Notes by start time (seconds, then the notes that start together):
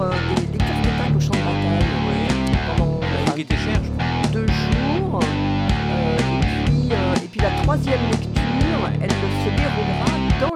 0.11 E1 E2
0.35 D1 D2, snare, crash
0.60 D1 D2, kick
0.84 D1 D2, kick, crash
1.08 D1 D2
1.32 G1 G2, snare, crash
1.81 D1 D2, kick, crash
2.29 C2 C3, snare, crash
2.53 D1 D2, kick
2.77 D1 D2, kick, crash
3.02 F1 F2
3.26 muted distorted electric guitar stroke, muted picked electric bass stroke, snare, crash
3.51 D1 D2, kick
3.75 D1 D2, kick, crash
3.99 E1 E2
4.23 D1 D2, snare, crash
4.48 D1 D2, kick
4.72 D1 D2, kick, crash
4.96 D1 D2
5.20 G1 G2, snare, crash
5.69 D1 D2, kick, crash
6.18 C2 C3, snare, crash
6.42 D1 D2, kick
6.66 D1 D2, kick, crash
6.91 F1 F2
7.15 muted distorted electric guitar stroke, muted picked electric bass stroke, snare, crash
7.39 D1 D2, kick
7.63 D1 D2, kick, crash
7.87 E1 E2
8.12 D1 D2, snare, crash
8.36 D1 D2, kick
8.61 D1 D2, kick, crash
8.85 D1 D2
9.09 G1 G2, snare, crash
9.58 D1 D2, kick, crash
10.06 C2 C3, snare, crash
10.30 D1 D2, kick